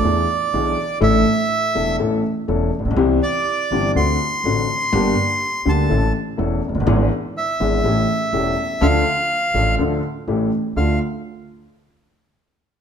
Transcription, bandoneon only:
0.00 0.99 D5 medium
1.03 1.96 E5 loud
3.23 3.92 D5 loud
3.96 5.71 C6 loud
5.69 6.13 A5 medium
7.37 8.87 E5 medium
8.82 9.75 F5 loud
10.77 10.99 F5 medium

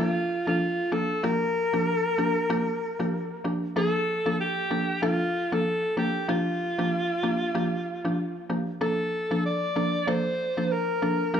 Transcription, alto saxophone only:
0.00 0.44 F4 medium
0.48 0.94 F4 medium
0.93 1.26 A4 loud
1.24 3.45 A#4 loud
3.77 4.36 A4 loud
4.41 4.99 G4 loud
5.04 5.55 F4 loud
5.53 5.98 A4 loud
5.98 6.27 G4 medium
6.30 8.46 F4 loud
8.82 9.41 A4 loud
9.46 10.10 D5 loud
10.09 10.73 C5 loud
10.72 11.34 A#4 loud
11.35 11.39 A#4 loud

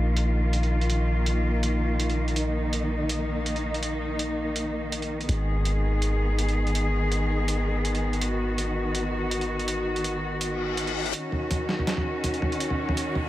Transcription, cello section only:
0.00 5.25 D#3 medium
0.00 5.25 A#3 medium
0.00 2.33 F4 medium
2.36 5.26 D#4 medium
5.29 11.10 D#3 medium
5.29 11.10 B3 medium
5.29 8.19 G#4 medium
8.21 11.11 F#4 medium
11.14 13.29 D#3 medium
11.14 13.29 C#4 medium
11.14 13.29 F#4 medium

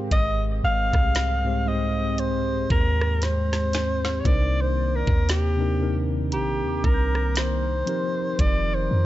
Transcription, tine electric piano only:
0.00 1.05 G#2 medium
0.00 1.06 G#3 medium
0.00 1.06 C4 medium
0.00 1.07 G4 medium
0.00 1.07 A#4 medium
1.43 1.59 G#2 medium
1.43 1.59 G#3 medium
1.43 1.60 C4 medium
1.43 1.60 G4 medium
1.43 1.61 C5 medium
1.65 3.10 G#2 medium
1.65 3.10 G#3 medium
1.65 3.11 C4 medium
1.65 3.11 G4 medium
1.65 3.12 C5 medium
4.24 5.15 C3 medium
4.24 5.16 C4 medium
4.24 5.16 D4 medium
4.24 5.17 D#4 medium
4.24 5.17 A#4 medium
5.57 5.73 C3 medium
5.57 5.73 C4 medium
5.57 5.74 D4 medium
5.57 5.74 D#4 medium
5.57 5.75 A#4 medium
5.79 7.24 C3 medium
5.79 7.24 C4 medium
5.79 7.25 D4 medium
5.79 7.25 D#4 medium
5.79 7.25 A#4 medium
7.86 9.05 F3 medium
7.86 9.05 C4 medium
7.86 9.05 D#4 medium
7.86 9.05 G4 medium
7.86 9.05 A#4 medium

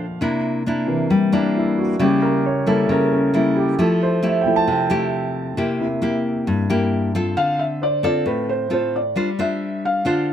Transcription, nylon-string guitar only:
0.00 0.18 F3 medium
0.21 1.08 C3 medium
0.21 0.62 A#3 soft
0.21 0.62 D4 medium
0.21 0.62 E4 medium
0.66 1.10 A#3 medium
0.66 1.11 D4 medium
0.66 1.11 E4 medium
1.10 1.97 G3 medium
1.32 1.96 A#3 medium
1.32 1.96 D4 medium
1.32 1.96 E4 medium
1.99 2.87 C#3 medium
1.99 2.44 G3 medium
1.99 2.44 A#3 medium
1.99 2.44 E4 medium
2.67 3.30 G3 medium
2.67 3.30 A#3 medium
2.67 3.30 E4 medium
2.89 3.76 C#3 medium
3.34 3.75 G3 medium
3.34 3.75 A#3 medium
3.34 3.75 E4 medium
3.79 4.66 F3 medium
3.79 4.20 A3 medium
3.79 4.20 E4 medium
3.79 4.20 G4 medium
4.23 4.67 A3 medium
4.23 4.68 E4 medium
4.23 4.68 G4 medium
4.68 5.55 C3 medium
4.90 5.54 A3 medium
4.90 5.54 E4 medium
4.90 5.54 G4 medium
5.57 6.45 C3 medium
5.57 5.86 A#3 medium
5.57 5.86 E4 medium
5.57 5.87 G4 medium
6.02 6.65 A#3 medium
6.02 6.66 E4 medium
6.02 6.66 G4 medium
6.47 7.34 G2 medium
6.70 7.11 A#3 medium
6.70 7.11 E4 medium
6.70 7.11 G4 medium
7.15 7.78 C4 medium
7.15 7.78 F4 medium
7.15 7.78 A4 medium
7.37 8.24 D3 medium
8.03 8.67 C4 medium
8.03 8.67 F4 medium
8.03 8.67 A4 medium
8.26 9.13 A2 medium
8.70 9.01 C4 medium
8.70 9.01 F4 medium
8.70 9.01 A4 medium
9.16 10.03 G3 medium
9.16 9.29 D4 medium
9.16 9.29 F4 soft
9.16 9.29 C5 medium
9.39 10.02 D4 medium
9.39 10.02 F4 medium
9.39 10.02 C5 medium
10.05 10.33 D3 medium
10.05 10.33 D4 medium
10.05 10.33 F4 medium
10.05 10.33 C5 medium

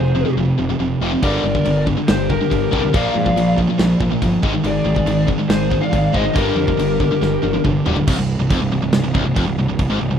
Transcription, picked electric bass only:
0.00 0.23 F1 loud
0.37 0.51 F1 medium
0.60 0.73 F1 medium
0.80 0.94 F1 medium
1.01 1.15 F1 medium
1.23 1.37 G1 loud
1.44 1.58 G1 medium
1.66 1.94 G1 loud
2.09 2.37 G1 medium
2.52 2.66 G1 medium
2.73 2.87 C2 medium
2.94 3.08 A#1 loud
3.16 3.30 G#2 loud
3.37 3.65 A#1 medium
3.79 3.94 A#1 medium
4.00 4.15 A#1 medium
4.22 4.36 G1 medium
4.43 4.58 G#1 medium
4.64 4.79 G#1 loud
4.85 5.00 G#1 medium
5.06 5.35 G#1 loud
5.49 5.78 G#1 loud
5.93 6.07 G#1 medium
6.14 6.29 G#1 medium
6.36 6.50 G1 loud
6.56 6.71 F2 medium
6.79 7.07 G1 loud
7.22 7.36 G1 loud
7.43 7.57 G1 medium
7.65 7.79 G1 medium
7.86 8.01 D1 loud
8.07 8.17 C1 loud
8.18 8.38 C1 medium
8.39 8.49 C1 medium
8.51 8.61 F1 medium
8.61 8.71 C1 medium
8.73 8.83 C1 medium
8.83 8.93 C1 medium
8.95 9.04 C1 medium
9.06 9.14 C1 medium
9.15 9.25 C1 medium
9.27 9.36 C1 medium
9.36 9.46 F1 medium
9.48 9.57 C1 medium
9.58 9.68 C1 medium
9.69 9.78 C1 medium
9.79 9.89 C1 medium
9.91 10.00 G#1 medium
10.01 10.11 C1 medium
10.12 10.18 C1 medium

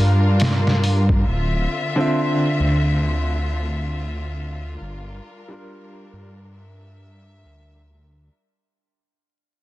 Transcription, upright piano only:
0.00 1.24 G3 medium
0.00 1.25 D4 medium
0.00 1.26 F4 medium
0.00 1.26 A#4 loud
1.96 4.77 D3 medium
1.96 4.78 C4 medium
1.96 4.79 F4 medium
2.00 4.80 E5 loud
5.48 8.30 G3 medium
5.48 8.31 D4 medium
5.48 8.31 F4 medium
5.53 8.32 A#4 medium

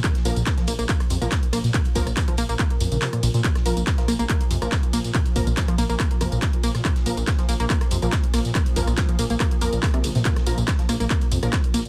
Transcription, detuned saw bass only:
0.25 0.32 A#1 medium
0.36 0.43 A#1 medium
0.68 0.75 A#1 medium
0.79 0.85 A#1 medium
1.10 1.17 F2 loud
1.22 1.28 A#1 medium
1.53 1.60 A#1 loud
1.64 1.70 A#2 medium
1.95 2.02 A#1 loud
2.07 2.13 A#1 medium
2.38 2.45 A#1 loud
2.49 2.55 A#1 medium
2.80 2.87 F2 loud
2.92 2.98 A#1 medium
3.23 3.30 A#1 medium
3.34 3.40 A#2 medium
3.66 3.73 A#1 loud
3.77 3.83 A#1 medium
4.08 4.15 A#1 medium
4.19 4.26 A#1 medium
4.51 4.58 F2 loud
4.62 4.68 A#1 medium
4.93 5.00 A#1 loud
5.04 5.11 A#2 medium
5.36 5.43 A#1 medium
5.47 5.53 A#1 medium
5.78 5.85 A#1 medium
5.90 5.96 A#1 medium
6.21 6.28 F2 loud
6.32 6.38 A#1 medium
6.64 6.70 A#1 medium
6.75 6.81 A#2 medium
7.06 7.13 A#1 medium
7.17 7.24 A#1 medium
7.49 7.56 A#1 loud
7.60 7.66 A#1 medium
7.91 7.98 F2 loud
8.02 8.09 A#1 medium
8.34 8.41 A#1 loud
8.45 8.51 A#2 medium
8.76 8.83 A#1 loud
8.87 8.94 A#1 medium
9.19 9.26 A#1 medium
9.30 9.36 A#1 medium
9.61 9.68 F2 medium
9.73 9.79 A#1 medium
10.04 10.11 A#1 medium
10.15 10.21 A#2 medium
10.47 10.53 A#1 medium
10.58 10.64 A#1 medium
10.89 10.96 A#1 medium
11.00 11.07 A#1 medium
11.32 11.39 F2 medium
11.43 11.49 A#1 medium
11.74 11.81 A#1 medium
11.85 11.89 A#2 medium

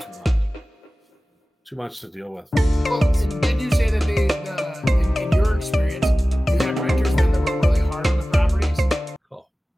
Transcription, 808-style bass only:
2.57 2.81 D2 loud
3.01 3.26 D2 medium
3.43 3.57 C2 loud
3.72 4.11 D2 loud
4.17 4.28 C2 medium
4.87 5.12 C2 loud
5.32 5.57 D2 medium
5.73 5.88 C2 medium
6.03 6.42 C2 loud
6.47 6.58 C2 medium
6.89 7.19 C2 medium
7.18 7.43 D2 loud
7.63 7.88 D2 medium
8.05 8.19 C2 medium
8.34 8.72 D2 loud
8.78 8.89 C2 medium

